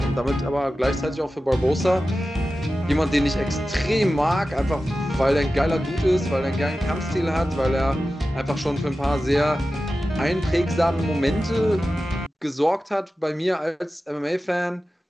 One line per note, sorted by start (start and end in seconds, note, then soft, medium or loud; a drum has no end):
0.00 0.08 C3 medium
0.00 0.07 C#3 medium
0.00 0.08 G#3 loud
0.00 0.11 G#4 loud
0.00 0.07 G#4 medium
0.00 kick medium
0.00 snare medium
0.00 low conga loud
0.00 shekere loud
0.13 0.39 G#4 loud
0.27 0.37 C#2 medium
0.27 0.36 C3 medium
0.27 0.36 C#3 medium
0.27 0.34 C#3 medium
0.27 0.36 F3 medium
0.27 0.35 G#3 medium
0.27 0.35 C4 medium
0.27 0.36 C#4 medium
0.27 0.37 G#4 medium
0.27 kick medium
0.27 snare medium
0.27 low conga medium
0.27 claves loud
0.27 shekere medium
0.40 0.69 F4 medium
0.68 0.74 D#4 medium
0.83 0.93 C#2 loud
0.83 0.92 C3 medium
0.83 0.92 C#3 loud
0.83 0.91 C#3 loud
0.83 0.92 F3 loud
0.83 0.92 G#3 medium
0.83 0.92 C4 medium
0.83 0.92 C#4 medium
0.83 0.92 G#4 loud
0.83 kick medium
0.83 snare medium
0.83 low conga loud
0.83 claves medium
0.83 shekere medium
0.90 0.96 D#4 soft
0.97 1.49 C#4 medium
1.52 1.91 F2 loud
1.52 1.70 D#3 medium
1.52 1.61 D#3 medium
1.52 1.70 G#3 medium
1.52 1.70 C4 medium
1.52 1.70 G4 loud
1.52 kick medium
1.52 crash loud
1.52 shekere loud
1.68 1.83 G3 medium
1.68 low conga medium
1.79 muted clean electric guitar stroke soft
1.79 snare medium
1.79 ride bell medium
1.79 high conga loud
1.79 claves medium
1.79 shekere soft
1.83 2.00 F3 medium
1.94 2.20 F2 medium
1.94 2.02 D#3 medium
1.94 2.06 G#3 medium
1.94 2.07 C4 medium
1.94 2.07 G4 medium
1.94 snare soft
1.94 high conga medium
1.99 2.09 G#3 medium
2.08 2.23 G3 medium
2.08 2.64 A#3 loud
2.08 muted clean electric guitar stroke soft
2.08 ride bell medium
2.08 shekere loud
2.22 muted clean electric guitar stroke soft
2.22 claves medium
2.34 2.61 D#2 medium
2.34 2.50 D#3 medium
2.34 2.45 F3 medium
2.34 2.50 G#3 medium
2.34 2.49 C4 medium
2.34 2.49 G4 medium
2.34 kick medium
2.34 open hi-hat medium
2.34 high conga medium
2.34 low conga medium
2.34 shekere soft
2.50 2.58 G3 medium
2.50 muted clean electric guitar stroke soft
2.50 ride bell soft
2.63 3.03 F2 loud
2.63 2.78 D#3 loud
2.63 ride bell medium
2.63 claves medium
2.63 shekere medium
2.68 2.84 G#3 medium
2.78 muted clean electric guitar stroke soft
2.82 2.93 F3 medium
2.91 3.07 D#3 medium
2.91 muted clean electric guitar stroke soft
2.91 kick medium
2.91 snare medium
2.91 ride bell soft
2.91 shekere soft
2.95 4.57 G#3 loud
3.06 3.44 C2 medium
3.06 muted clean electric guitar stroke soft
3.06 snare medium
3.06 ride bell medium
3.06 claves medium
3.18 3.37 D#3 medium
3.18 3.35 G3 medium
3.18 3.37 G#3 medium
3.18 3.37 C4 medium
3.18 3.37 G4 loud
3.18 kick medium
3.18 ride bell medium
3.18 shekere medium
3.34 kick medium
3.34 high conga medium
3.46 3.61 D#2 medium
3.46 3.62 D#3 medium
3.46 3.63 D#3 medium
3.46 3.62 G#3 medium
3.46 3.61 C4 medium
3.46 3.61 G4 medium
3.46 ride bell medium
3.46 high conga loud
3.46 low conga medium
3.46 claves medium
3.46 shekere soft
3.62 muted clean electric guitar stroke medium
3.74 4.14 C#2 loud
3.74 3.93 F3 medium
3.74 3.93 G#3 medium
3.74 3.93 C4 medium
3.74 3.93 F4 loud
3.74 kick loud
3.74 snare soft
3.74 ride bell medium
3.74 shekere medium
3.90 3.98 C#3 medium
3.90 low conga medium
4.02 4.18 D#3 medium
4.02 muted clean electric guitar stroke medium
4.02 snare medium
4.02 ride bell soft
4.02 high conga loud
4.02 claves medium
4.02 shekere soft
4.18 4.44 C#2 medium
4.18 4.30 G#3 medium
4.18 4.30 C4 medium
4.18 4.30 F4 medium
4.18 snare soft
4.18 ride bell medium
4.31 4.47 F3 medium
4.31 muted clean electric guitar stroke medium
4.31 snare soft
4.31 ride bell medium
4.31 shekere medium
4.45 muted clean electric guitar stroke medium
4.45 snare soft
4.45 claves medium
4.58 4.84 C2 medium
4.58 4.74 F3 loud
4.58 4.73 G#3 medium
4.58 4.73 C4 loud
4.58 muted clean electric guitar stroke loud
4.58 kick medium
4.58 open hi-hat medium
4.58 high conga medium
4.58 low conga medium
4.58 shekere soft
4.73 4.89 D#3 medium
4.73 muted clean electric guitar stroke soft
4.73 ride bell medium
4.86 5.26 C#2 loud
4.86 ride bell medium
4.86 high conga medium
4.86 claves medium
4.86 shekere medium
4.90 5.07 G#4 loud
5.01 5.17 F3 medium
5.01 muted clean electric guitar stroke soft
5.09 5.29 A#4 medium
5.14 kick medium
5.14 snare medium
5.14 ride bell medium
5.14 shekere soft
5.27 5.67 G#1 loud
5.27 5.44 G3 medium
5.27 5.47 G#4 medium
5.27 muted clean electric guitar stroke medium
5.27 snare medium
5.27 ride bell soft
5.27 claves medium
5.42 5.60 F3 medium
5.42 5.60 G#3 medium
5.42 5.60 C4 medium
5.42 5.60 F4 loud
5.42 5.66 F4 loud
5.42 kick medium
5.42 ride bell medium
5.42 shekere medium
5.57 5.64 F3 medium
5.57 kick medium
5.57 high conga medium
5.65 5.84 D#4 loud
5.69 5.84 C#3 medium
5.69 5.85 D#3 medium
5.69 5.85 F3 medium
5.69 5.84 G#3 medium
5.69 5.84 C4 medium
5.69 5.84 F4 medium
5.69 ride bell medium
5.69 high conga loud
5.69 low conga medium
5.69 claves medium
5.69 shekere soft
5.83 6.04 F4 loud
5.83 muted clean electric guitar stroke medium
5.83 snare soft
5.83 ride bell medium
5.97 6.37 F2 loud
5.97 6.15 D#3 medium
5.97 6.06 D#3 medium
5.97 6.15 G#3 medium
5.97 6.16 G4 medium
5.97 muted clean electric guitar stroke medium
5.97 kick loud
5.97 ride bell medium
5.97 shekere loud
6.02 6.23 D#4 medium
6.13 6.28 G3 medium
6.13 low conga medium
6.21 6.42 A#3 loud
6.25 muted clean electric guitar stroke soft
6.25 snare medium
6.25 ride bell medium
6.25 high conga loud
6.25 claves medium
6.25 shekere soft
6.40 6.66 F2 medium
6.40 6.47 D#3 medium
6.40 6.56 G#3 loud
6.40 6.53 G#3 medium
6.40 6.54 C4 medium
6.40 6.53 G4 medium
6.53 6.69 G3 medium
6.53 muted clean electric guitar stroke soft
6.53 ride bell medium
6.53 shekere medium
6.58 6.74 A#3 loud
6.68 muted clean electric guitar stroke soft
6.68 snare soft
6.68 claves medium
6.77 6.96 G#3 loud
6.77 open hi-hat medium
6.81 7.07 D#2 medium
6.81 6.97 D#3 medium
6.81 6.90 F3 medium
6.81 6.96 G#3 medium
6.81 6.96 C4 medium
6.81 6.96 G4 medium
6.81 kick medium
6.81 high conga medium
6.81 low conga medium
6.81 shekere soft
6.95 7.15 F3 medium
6.95 7.04 G3 medium
6.95 muted clean electric guitar stroke soft
6.95 ride bell medium
7.09 7.49 F2 loud
7.09 7.25 D#3 loud
7.09 ride bell medium
7.09 high conga medium
7.09 claves medium
7.09 shekere medium
7.13 7.29 D#3 loud
7.25 muted clean electric guitar stroke soft
7.31 8.38 D#3 loud
7.36 7.53 D#3 loud
7.36 muted clean electric guitar stroke soft
7.36 kick medium
7.36 snare medium
7.36 ride bell medium
7.36 shekere soft
7.52 7.90 C2 medium
7.52 muted clean electric guitar stroke soft
7.52 snare medium
7.52 ride bell medium
7.52 claves medium
7.65 7.83 D#3 medium
7.65 7.80 G3 medium
7.65 7.83 G#3 medium
7.65 7.83 C4 medium
7.65 kick medium
7.65 ride bell medium
7.65 shekere medium
7.80 kick medium
7.80 high conga medium
7.92 8.08 D#3 medium
7.92 8.07 F3 medium
7.92 8.07 G#3 medium
7.92 8.07 C4 medium
7.92 8.07 G4 medium
7.92 ride bell medium
7.92 high conga loud
7.92 low conga medium
7.92 claves medium
7.92 shekere soft
8.08 muted clean electric guitar stroke medium
8.20 8.60 C#2 loud
8.20 8.38 G#3 medium
8.20 8.38 C4 medium
8.20 8.39 F4 loud
8.20 kick medium
8.20 snare soft
8.20 ride bell medium
8.20 shekere loud
8.48 8.64 D#3 medium
8.48 muted clean electric guitar stroke soft
8.48 snare medium
8.48 ride bell soft
8.48 high conga loud
8.48 claves medium
8.48 shekere soft
8.62 8.90 C#2 loud
8.62 8.76 C4 medium
8.62 8.76 F4 medium
8.62 snare soft
8.62 ride bell medium
8.76 8.92 F3 medium
8.76 muted clean electric guitar stroke medium
8.76 ride bell medium
8.76 shekere medium
8.91 muted clean electric guitar stroke medium
8.91 snare soft
8.91 claves medium
9.03 9.30 C2 medium
9.03 9.19 G#3 loud
9.03 9.19 C4 loud
9.03 9.18 F4 loud
9.03 kick medium
9.03 snare soft
9.03 open hi-hat medium
9.03 high conga medium
9.03 low conga medium
9.03 shekere soft
9.18 9.35 D#3 medium
9.18 muted clean electric guitar stroke soft
9.18 ride bell medium
9.31 9.72 C#2 loud
9.31 ride bell medium
9.31 claves medium
9.31 shekere medium
9.35 9.52 G#4 loud
9.47 9.63 F3 medium
9.47 muted clean electric guitar stroke soft
9.54 9.70 A#4 medium
9.59 muted clean electric guitar stroke soft
9.59 kick medium
9.59 snare medium
9.59 ride bell medium
9.59 shekere soft
9.71 10.12 G#1 loud
9.71 9.93 G#4 medium
9.71 snare medium
9.71 ride bell medium
9.75 9.91 G3 medium
9.75 muted clean electric guitar stroke soft
9.75 claves medium
9.87 10.06 G#3 medium
9.87 10.06 C4 medium
9.87 10.07 F4 loud
9.87 10.08 F4 medium
9.87 kick medium
9.87 ride bell medium
9.87 shekere medium
10.03 10.10 F3 medium
10.03 kick medium
10.03 high conga medium
10.09 10.30 D#4 loud
10.15 10.30 D#2 medium
10.15 10.31 D#3 medium
10.15 10.31 G#3 medium
10.15 10.30 C4 medium
10.15 10.30 F4 medium
10.15 ride bell medium
10.15 high conga loud
10.15 low conga medium
10.15 claves medium
10.15 shekere soft
10.28 10.49 F4 medium
10.28 muted clean electric guitar stroke soft
10.28 ride bell medium
10.42 10.83 F2 medium
10.42 10.52 D#3 medium
10.42 10.62 D#3 medium
10.42 10.62 G#3 medium
10.42 10.62 C4 medium
10.42 10.62 G4 medium
10.42 kick loud
10.42 ride bell medium
10.42 shekere loud
10.48 10.64 D#4 loud
10.59 10.74 G3 medium
10.66 10.87 A#3 loud
10.71 muted clean electric guitar stroke soft
10.71 snare medium
10.71 ride bell medium
10.71 high conga loud
10.71 claves medium
10.71 shekere soft
10.86 11.12 F2 loud
10.86 10.94 D#3 medium
10.86 11.02 G#3 medium
10.86 11.00 G#3 soft
10.86 10.99 C4 medium
10.86 11.00 G4 medium
10.86 snare soft
10.99 11.15 G3 medium
10.99 11.19 A#3 loud
10.99 muted clean electric guitar stroke soft
10.99 snare soft
10.99 ride bell medium
10.99 shekere medium
11.14 muted clean electric guitar stroke soft
11.14 snare soft
11.14 claves medium
11.21 11.42 G#3 medium
11.27 11.53 D#2 loud
11.27 11.43 D#3 medium
11.27 11.35 F3 medium
11.27 11.43 G#3 medium
11.27 11.43 C4 medium
11.27 11.42 G4 medium
11.27 kick medium
11.27 open hi-hat medium
11.27 high conga medium
11.27 low conga medium
11.27 shekere soft
11.40 11.61 F3 medium
11.40 11.50 G3 medium
11.40 muted clean electric guitar stroke soft
11.40 snare soft
11.40 ride bell medium
11.55 11.95 F2 loud
11.55 11.71 D#3 loud
11.55 ride bell medium
11.55 high conga medium
11.55 claves medium
11.55 shekere medium
11.59 11.76 D#3 loud
11.70 muted clean electric guitar stroke soft
11.70 snare soft
11.78 12.26 F3 loud
11.83 11.98 D#3 medium
11.83 muted clean electric guitar stroke soft
11.83 kick medium
11.83 snare medium
11.83 ride bell soft
11.83 shekere soft
11.97 12.26 C2 medium
11.97 muted clean electric guitar stroke soft
11.97 snare medium
11.97 ride bell medium
11.97 claves medium
12.10 12.26 D#3 medium
12.10 12.26 G3 medium
12.10 12.26 G#3 medium
12.10 12.26 C4 loud
12.10 12.26 G4 medium
12.10 kick medium
12.10 ride bell medium
12.10 shekere medium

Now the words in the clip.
Und damit aber gleichzeitig auch für Barbosa jemand, den ich extrem mag, einfach weil er ein geiler Dude ist, weil er einen geilen Kampfstil hat, weil er einfach schon für ein paar sehr einprägsame Momente gesorgt hat bei mir als MMA-Fan.